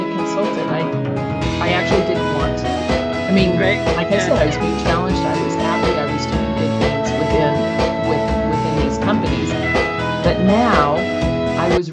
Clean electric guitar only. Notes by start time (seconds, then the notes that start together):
Already playing: E3 G#3 G#4
0.19 G#4
0.43 G#3
0.68 D#4
0.92 G#3
1.16 G#4
1.41 E3
1.66 B3
1.91 G#4
2.15 D#4
2.40 B3
2.64 F#4
2.76 G#4
2.89 B3
3.38 E3
3.62 B3
3.86 G#4
4.36 B3
4.60 G#4
4.85 B3
5.09 E3
5.33 E3
5.58 A3
5.82 A4
6.07 C#4
6.32 A3
6.57 A4
6.81 A3
7.06 B3
7.18 C#4
7.30 E3
7.55 A3
7.80 A4
8.04 B3
8.16 C#4
8.29 A3
8.53 A4
8.77 A3
9.02 C#4
9.26 E3
9.51 B3
9.75 G#4
9.99 D#4
10.24 B3
10.48 G#4
10.73 B3
11.22 E3
11.46 B3
11.71 G#4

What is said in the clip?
a consultant? I, I actually didn't want to. I mean, right. like yeah. I said, I was being challenged. I was happy. I was doing good things within with within these companies. But now I was